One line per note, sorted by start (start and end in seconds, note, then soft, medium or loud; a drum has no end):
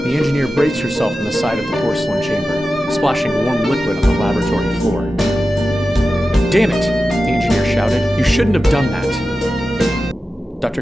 0.00 1.70 C3 medium
0.00 1.69 A#3 medium
0.00 1.70 D#4 medium
0.00 0.21 A#4 medium
0.18 0.45 C4 medium
0.18 0.45 D#4 medium
0.18 0.45 A#4 medium
0.18 0.56 A#4 medium
0.57 0.83 C4 medium
0.57 0.83 D#4 medium
0.57 0.83 A#4 medium
0.57 1.74 C5 loud
0.95 1.22 D#4 medium
0.95 1.22 A#4 medium
1.34 1.60 C4 medium
1.34 1.60 D#4 medium
1.34 1.60 A#4 medium
1.72 4.01 D#3 medium
1.72 4.01 D4 medium
1.72 1.99 D4 medium
1.72 1.99 D#4 medium
1.72 8.60 G4 medium
1.72 1.99 G4 medium
1.72 3.62 D5 loud
2.11 2.37 D4 medium
2.11 2.38 D#4 medium
2.11 2.38 G4 medium
2.49 2.75 D4 medium
2.49 2.75 D#4 medium
2.49 2.76 G4 medium
2.87 3.14 D4 medium
2.87 3.14 D#4 medium
2.87 3.14 G4 medium
3.26 3.52 D4 medium
3.26 3.53 D#4 medium
3.26 3.53 G4 medium
3.64 3.91 D4 medium
3.64 3.91 D#4 medium
3.64 3.91 G4 medium
3.64 4.76 A#4 medium
4.02 5.15 A#1 medium
4.02 8.60 D3 medium
4.02 5.18 F3 medium
4.02 4.29 A#3 medium
4.02 8.60 A#3 medium
4.02 4.29 D4 medium
4.02 4.29 G4 loud
4.02 5.19 G4 medium
4.02 kick loud
4.02 closed hi-hat medium
4.22 4.60 D4 soft
4.41 4.67 A#3 medium
4.41 4.80 A#3 medium
4.41 4.67 D4 medium
4.41 4.68 G4 medium
4.41 closed hi-hat soft
4.61 4.98 D4 medium
4.79 5.06 A#3 medium
4.79 5.57 A#3 medium
4.79 5.06 D4 medium
4.79 5.06 G4 medium
4.79 closed hi-hat medium
4.99 5.37 D4 medium
5.18 5.92 G1 medium
5.18 6.33 F3 medium
5.18 5.44 A#3 medium
5.18 5.44 D4 medium
5.18 5.45 G4 medium
5.18 6.34 G4 medium
5.18 6.34 D5 medium
5.18 snare medium
5.18 closed hi-hat medium
5.38 5.75 D4 medium
5.56 5.83 A#3 medium
5.56 5.95 A#3 medium
5.56 5.83 D4 medium
5.56 5.83 G4 medium
5.56 closed hi-hat soft
5.76 6.14 D4 medium
5.95 6.32 F1 medium
5.95 6.21 A#3 medium
5.95 6.72 A#3 medium
5.95 6.21 D4 medium
5.95 6.22 G4 medium
5.95 kick medium
5.95 closed hi-hat medium
6.15 6.52 D4 medium
6.33 7.45 A#1 medium
6.33 7.49 F3 medium
6.33 6.60 A#3 medium
6.33 6.60 D4 medium
6.33 6.60 G4 loud
6.33 7.50 G4 medium
6.33 6.70 C5 medium
6.33 kick loud
6.33 closed hi-hat medium
6.53 6.90 D4 soft
6.72 6.98 A#3 medium
6.72 7.11 A#3 soft
6.72 6.98 D4 medium
6.72 6.98 G4 medium
6.72 7.08 D#5 medium
6.72 closed hi-hat soft
6.92 7.29 D4 medium
7.09 7.36 A#3 medium
7.09 7.88 A#3 medium
7.09 7.36 D4 medium
7.09 7.36 G4 medium
7.09 7.47 F5 medium
7.09 closed hi-hat medium
7.30 7.68 D4 medium
7.49 8.22 G1 medium
7.49 8.72 F3 medium
7.49 7.75 A#3 medium
7.49 7.75 D4 medium
7.49 7.75 G4 medium
7.49 8.65 G4 medium
7.49 8.23 D5 medium
7.49 snare medium
7.49 closed hi-hat medium
7.69 8.06 D4 medium
7.87 8.26 A#3 medium
7.87 8.13 D4 medium
7.87 8.14 G4 medium
7.87 snare soft
7.87 closed hi-hat soft
8.08 8.45 D4 medium
8.26 8.62 G1 medium
8.26 8.52 A#3 medium
8.26 8.65 A#3 medium
8.26 8.52 D4 medium
8.26 8.52 G4 medium
8.26 kick medium
8.26 closed hi-hat medium
8.46 8.72 D4 medium
8.64 9.76 C2 loud
8.64 10.11 C3 medium
8.64 10.11 A#3 medium
8.64 9.04 A#3 medium
8.64 8.90 C4 medium
8.64 10.11 D#4 medium
8.64 8.90 D#4 medium
8.64 9.80 G4 medium
8.64 8.91 A#4 loud
8.64 9.80 A#4 loud
8.64 kick loud
8.64 closed hi-hat medium
8.84 9.22 D#4 medium
9.02 9.41 A#3 medium
9.02 9.29 C4 medium
9.02 9.29 D#4 medium
9.02 9.29 A#4 medium
9.02 closed hi-hat soft
9.22 9.61 D#4 medium
9.41 9.79 A#3 medium
9.41 9.67 C4 medium
9.41 9.67 D#4 medium
9.41 9.67 A#4 medium
9.41 closed hi-hat medium
9.61 9.98 D#4 medium
9.79 10.11 A#1 medium
9.79 10.11 A#3 medium
9.79 10.06 C4 medium
9.79 10.05 D#4 medium
9.79 10.11 G4 medium
9.79 10.06 A#4 medium
9.79 10.11 C5 loud
9.79 snare medium
9.79 closed hi-hat loud
9.99 10.11 D#4 medium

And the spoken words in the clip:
The engineer braced herself on the side of the porcelain chamber, splashing warm liquid on the laboratory floor. Damn it! The engineer shouted. You shouldn't have done that. Dr.